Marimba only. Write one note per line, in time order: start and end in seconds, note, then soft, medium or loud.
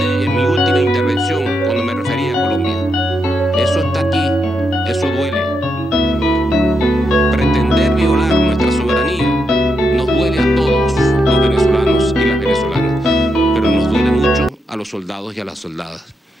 0.13 0.32 D4 medium
0.43 0.62 F#4 medium
0.73 0.92 F#4 loud
1.02 1.21 D4 medium
1.32 1.51 G4 medium
1.62 1.81 C#5 medium
1.91 2.10 D4 medium
2.21 2.40 F#4 medium
2.51 2.70 E4 medium
2.80 3.00 D4 medium
3.10 3.29 F#4 medium
3.40 3.59 C#5 medium
3.70 3.89 D4 medium
3.99 4.18 E4 medium
4.29 4.48 E4 medium
4.58 4.78 D4 medium
4.88 5.07 F#4 medium
5.18 5.37 C#5 medium
5.47 5.67 D4 medium
5.77 5.91 E4 medium
5.93 6.12 E4 medium
6.22 6.41 E4 loud
6.52 6.71 D4 medium
6.81 7.01 F#4 medium
7.11 7.30 B4 loud
7.41 7.60 D4 medium
7.71 7.90 E4 medium
8.01 8.19 E4 loud
8.30 8.49 D4 medium
8.60 8.79 F#4 medium
8.90 9.09 B4 loud
9.19 9.38 D4 medium
9.49 9.68 F#4 medium
9.79 9.98 F#4 loud
10.09 10.28 E4 medium
10.39 10.57 G4 medium
10.68 10.87 B4 loud
10.97 11.16 E4 medium
11.27 11.46 F#4 medium
11.57 11.76 F#4 loud
11.87 12.06 E4 medium
12.16 12.35 G4 medium
12.45 12.65 B4 loud
12.76 12.95 E4 medium
13.05 13.24 E4 medium
13.35 13.54 E4 loud
13.65 13.84 D4 medium
13.95 14.14 F#4 medium
14.24 14.43 B4 loud